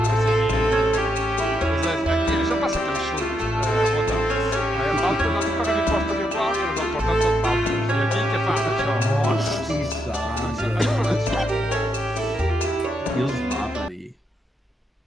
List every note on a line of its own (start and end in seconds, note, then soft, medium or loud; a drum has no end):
0.00 0.46 A1 medium
0.00 0.26 A4 medium
0.04 0.48 C4 medium
0.04 high bongo medium
0.04 maracas medium
0.09 0.49 A4 loud
0.27 0.71 F4 medium
0.27 high bongo soft
0.49 1.55 A1 medium
0.49 0.98 C4 medium
0.49 0.99 A4 loud
0.49 high bongo medium
0.49 low bongo medium
0.49 claves medium
0.49 maracas medium
0.71 0.93 C#4 medium
0.71 maracas soft
0.93 1.37 C#4 medium
0.93 1.66 C#4 medium
0.93 high bongo medium
0.93 maracas medium
0.98 1.65 G4 loud
1.16 high bongo soft
1.16 claves medium
1.16 maracas medium
1.38 1.61 E4 medium
1.38 high bongo medium
1.38 maracas medium
1.61 2.03 E2 medium
1.61 1.95 G3 medium
1.61 2.05 C#4 medium
1.61 2.07 E4 loud
1.61 high bongo soft
1.61 maracas soft
1.83 high bongo medium
1.83 claves medium
1.83 maracas medium
2.05 2.26 E2 medium
2.05 2.70 G3 medium
2.05 2.49 E4 medium
2.05 2.70 E4 medium
2.27 3.33 D2 medium
2.27 high bongo medium
2.27 low bongo medium
2.27 maracas medium
2.50 2.94 D5 medium
2.50 high bongo soft
2.50 maracas soft
2.73 3.22 C4 medium
2.73 3.22 G4 medium
2.73 high bongo medium
2.73 claves medium
2.73 maracas medium
2.95 3.39 F4 medium
2.95 high bongo soft
2.95 maracas medium
3.17 3.64 A3 medium
3.17 3.64 F4 medium
3.17 high bongo medium
3.17 claves medium
3.17 maracas medium
3.40 4.03 A1 medium
3.40 3.83 A4 medium
3.40 high bongo soft
3.40 maracas soft
3.63 4.06 C4 medium
3.63 4.05 A4 loud
3.63 high bongo medium
3.63 maracas medium
3.85 4.29 F4 medium
3.85 maracas medium
4.07 5.13 A1 medium
4.07 4.56 C4 medium
4.07 high bongo medium
4.07 low bongo medium
4.07 claves medium
4.07 maracas medium
4.12 4.57 A4 medium
4.30 4.51 C#4 medium
4.30 maracas soft
4.52 4.96 C#4 medium
4.52 5.24 C#4 medium
4.52 5.25 G4 loud
4.52 high bongo medium
4.52 maracas medium
4.74 high bongo soft
4.74 claves medium
4.96 5.19 E4 medium
4.96 high bongo medium
4.96 maracas medium
5.19 5.83 E2 loud
5.19 5.66 G3 medium
5.19 5.63 C#4 medium
5.19 high bongo soft
5.19 maracas soft
5.23 5.66 E4 medium
5.41 high bongo medium
5.41 claves medium
5.41 maracas medium
5.64 6.29 G3 medium
5.64 6.08 E4 medium
5.64 6.29 E4 medium
5.64 maracas medium
5.87 6.93 D2 medium
5.87 high bongo medium
5.87 low bongo medium
5.87 maracas medium
6.09 6.53 D5 medium
6.09 high bongo soft
6.09 maracas soft
6.31 6.75 C4 medium
6.31 6.74 G4 loud
6.31 high bongo medium
6.31 claves medium
6.31 maracas medium
6.54 6.98 F4 medium
6.54 high bongo soft
6.54 maracas medium
6.76 6.98 A3 medium
6.76 6.99 F4 medium
6.76 high bongo medium
6.76 claves medium
6.76 maracas medium
6.99 7.62 A1 loud
6.99 7.42 C4 medium
6.99 7.43 A4 medium
6.99 7.41 A4 loud
6.99 high bongo soft
6.99 maracas soft
7.21 high bongo medium
7.21 maracas medium
7.44 7.87 A3 medium
7.44 7.86 F4 medium
7.44 7.88 F4 medium
7.44 high bongo soft
7.44 maracas medium
7.66 8.72 A1 medium
7.66 high bongo medium
7.66 low bongo medium
7.66 claves medium
7.66 maracas medium
7.89 8.10 C#4 medium
7.89 9.43 C#4 medium
7.89 9.43 G4 loud
7.89 maracas soft
8.11 8.55 C#4 medium
8.11 high bongo medium
8.11 maracas medium
8.34 high bongo soft
8.34 claves medium
8.56 8.78 E4 medium
8.56 high bongo medium
8.56 maracas medium
8.79 9.42 A2 loud
8.79 9.22 C#4 medium
8.79 high bongo soft
8.79 maracas soft
9.02 high bongo medium
9.02 claves medium
9.02 maracas medium
9.24 9.67 E4 medium
9.24 high bongo loud
9.24 maracas medium
9.45 10.53 D2 medium
9.45 high bongo loud
9.45 maracas medium
9.69 9.91 D5 medium
9.69 low bongo medium
9.69 maracas soft
9.91 high bongo medium
9.91 claves medium
9.91 maracas medium
10.14 10.57 D4 medium
10.14 maracas medium
10.36 high bongo medium
10.36 claves medium
10.36 maracas medium
10.58 11.23 A1 medium
10.58 11.02 F4 medium
10.58 maracas soft
10.81 11.00 C4 medium
10.81 high bongo medium
10.81 maracas medium
10.98 11.15 E4 medium
11.04 11.48 D5 medium
11.04 maracas medium
11.13 11.30 A4 medium
11.26 12.33 A1 medium
11.26 11.49 C5 medium
11.26 high bongo medium
11.26 low bongo medium
11.26 claves medium
11.26 maracas medium
11.48 11.71 G4 medium
11.48 11.75 A#4 medium
11.48 maracas soft
11.71 12.15 C#4 medium
11.71 11.93 A4 medium
11.71 high bongo medium
11.71 maracas medium
11.94 12.20 G4 medium
11.94 high bongo soft
11.94 claves medium
11.94 maracas medium
12.16 12.38 E4 medium
12.16 12.35 A4 medium
12.16 high bongo soft
12.16 maracas medium
12.34 12.51 A#4 medium
12.38 13.02 E2 medium
12.38 12.83 G4 medium
12.38 maracas soft
12.49 12.67 F4 medium
12.61 high bongo medium
12.61 claves medium
12.61 maracas medium
12.66 12.87 E4 medium
12.84 13.11 D4 medium
12.84 13.28 C#5 medium
12.84 high bongo soft
13.06 13.88 D2 medium
13.06 13.29 C#4 medium
13.06 high bongo medium
13.06 low bongo medium
13.06 maracas medium
13.28 13.56 B3 medium
13.28 13.73 F4 medium
13.28 high bongo soft
13.28 maracas soft
13.51 13.88 C4 medium
13.51 high bongo medium
13.51 claves medium
13.51 maracas medium
13.75 13.88 D4 medium